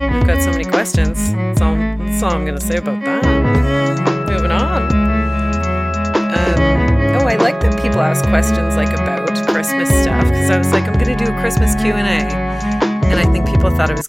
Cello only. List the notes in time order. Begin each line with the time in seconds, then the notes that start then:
0.11 B3
0.31 C#4
0.63 F#3
0.95 G#3
1.15 G#3
1.36 F#3
1.57 G#3
1.78 A3
1.99 G#3
2.30 F#3
2.61 G#3
2.82 G#3
3.03 C#4
3.23 C#4
3.44 B3
3.65 C#4
3.97 F#3
4.28 G#3
4.48 G#3
4.70 F#3
4.91 G#3
5.11 A3
5.32 G#3
5.63 F#3
5.94 G#3
6.15 G#3
6.36 F#3
6.57 C#4
6.78 B3
6.99 C#4
7.30 F#3
7.61 G#3
7.82 G#3
8.03 F#3
8.24 G#3
8.44 A3
8.65 G#3
8.97 F#3
9.28 G#3
9.48 G#3
9.69 C#4
9.90 C#4
10.11 B3
10.33 C#4
10.63 F#3
10.95 G#3
11.15 G#3
11.36 F#3
11.57 G#3
11.78 A3
11.99 G#3
12.30 F#3
12.61 G#3
12.82 G#3
13.03 F#3